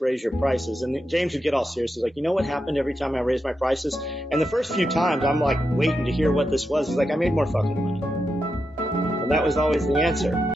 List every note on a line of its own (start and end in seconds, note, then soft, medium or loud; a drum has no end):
0.31 2.34 E2 medium
0.31 2.33 B3 medium
0.31 2.33 E4 soft
0.31 2.34 G#4 medium
2.38 4.40 C#2 medium
2.38 3.89 C#4 medium
2.38 3.89 F4 medium
2.38 3.89 G#4 medium
3.92 4.43 C#4 soft
3.92 4.43 F4 soft
3.92 4.43 G#4 soft
3.92 4.29 C#5 medium
4.33 4.69 E5 medium
4.43 4.64 E2 medium
4.69 4.77 B3 medium
4.69 4.77 E4 soft
4.69 4.77 G#4 medium
4.69 4.78 E5 medium
4.80 4.89 B3 medium
4.80 4.90 E4 medium
4.80 4.90 G#4 medium
4.80 4.86 E5 medium
4.80 high conga medium
4.87 4.93 E5 medium
4.94 5.10 B3 medium
4.94 5.10 E4 medium
4.94 5.11 G#4 medium
4.94 5.00 E5 medium
4.94 low conga medium
5.01 5.08 E5 medium
5.09 5.16 E5 medium
5.20 5.41 B1 medium
5.20 5.44 B3 medium
5.20 5.44 E4 medium
5.20 5.44 G#4 medium
5.20 5.45 F#5 medium
5.20 low conga medium
5.45 6.27 B1 medium
5.45 5.83 E5 medium
5.59 5.67 B3 medium
5.59 5.67 E4 medium
5.59 5.67 G#4 medium
5.71 5.87 B3 medium
5.71 5.87 E4 medium
5.71 5.87 G#4 medium
5.71 high conga medium
5.87 6.25 D#5 medium
5.97 6.13 B3 medium
5.97 6.13 E4 medium
5.97 6.13 G#4 medium
5.97 low conga medium
6.10 high conga medium
6.22 6.48 B3 medium
6.22 6.48 E4 medium
6.22 6.48 F#4 medium
6.22 6.72 C#5 medium
6.22 high conga medium
6.22 low conga medium
6.47 6.68 C#2 medium
6.74 6.82 C#4 medium
6.74 6.82 F4 medium
6.74 6.82 G#4 medium
6.87 6.94 C#4 medium
6.87 6.95 F4 medium
6.87 6.95 B4 medium
6.87 high conga medium
6.99 7.15 C#4 medium
6.99 7.15 F4 medium
6.99 7.15 G#4 medium
6.99 low conga medium
7.24 7.45 G#1 medium
7.24 7.48 C#4 medium
7.24 7.48 F4 medium
7.24 7.48 G#4 medium
7.24 low conga medium
7.50 8.32 G#1 medium
7.63 7.71 C#4 medium
7.63 7.71 F4 medium
7.63 7.71 G#4 medium
7.76 7.92 C#4 medium
7.76 7.92 F4 medium
7.76 7.92 G#4 medium
7.76 high conga medium
8.02 8.18 C#4 medium
8.02 8.18 F4 medium
8.02 8.18 G#4 medium
8.02 8.42 C#5 medium
8.02 low conga medium
8.15 high conga medium
8.27 8.53 C#4 medium
8.27 8.53 F4 medium
8.27 8.53 G#4 medium
8.27 high conga medium
8.42 8.77 E5 medium
8.53 8.74 C#2 medium
8.78 8.87 C#4 medium
8.78 8.87 F#4 medium
8.78 8.87 A4 medium
8.78 8.85 E5 medium
8.86 8.94 E5 medium
8.91 8.99 C#4 medium
8.91 8.99 F#4 medium
8.91 8.99 G#4 medium
8.91 high conga medium
8.95 9.01 E5 medium
9.02 9.20 C#4 medium
9.02 9.20 F#4 medium
9.02 9.20 G#4 medium
9.02 9.09 E5 medium
9.02 low conga medium
9.10 9.16 E5 medium
9.18 9.24 E5 medium
9.29 9.50 C#2 medium
9.29 9.53 C#4 medium
9.29 9.53 F#4 medium
9.29 9.53 A4 medium
9.29 9.54 F#5 medium
9.29 low conga medium
9.56 10.38 C#2 medium
9.56 9.96 E5 medium
9.69 9.76 C#4 medium
9.69 9.76 F#4 medium
9.69 9.76 A4 medium
9.80 9.97 C#4 medium
9.80 9.97 F#4 medium
9.80 9.97 A4 medium
9.80 high conga medium
9.95 10.30 F#5 loud
10.06 10.22 C#4 medium
10.06 10.22 F#4 medium
10.06 10.23 A4 medium
10.06 low conga medium
10.19 high conga medium
10.32 10.54 C#4 medium
10.32 10.54 F#4 medium
10.32 10.54 A4 medium
10.32 10.40 F#5 medium
10.32 high conga medium
10.32 low conga medium
10.41 10.48 F#5 medium
10.49 10.54 F#5 medium